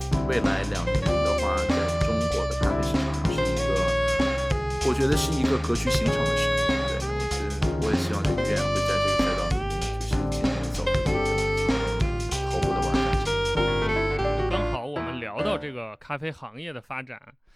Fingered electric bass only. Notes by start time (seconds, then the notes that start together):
Already playing: C2
0.43 A1
1.06 D2
1.68 E2
2.31 C2
2.94 D2
3.25 A#1
4.19 C2
4.81 C#2
5.44 D#2
5.75 A1
6.06 A#1
6.69 C2
7.31 C#2
7.93 F2
8.25 G1
9.19 G1
9.81 A1
10.43 A#1
10.75 F#1
11.06 G1
11.69 A1
12.32 C2
12.63 A#1
12.94 A1
13.25 F#1
13.57 G1
14.19 A1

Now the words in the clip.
未来两年的话，在中国的咖啡市场上是一个。我觉得是一个格局形成的时候，对我觉得我也希望这于远会在这个赛道里面就是坚定的走下去，对吧？成为头部的玩家之一。刚好我们聊到这个咖啡行业的发展，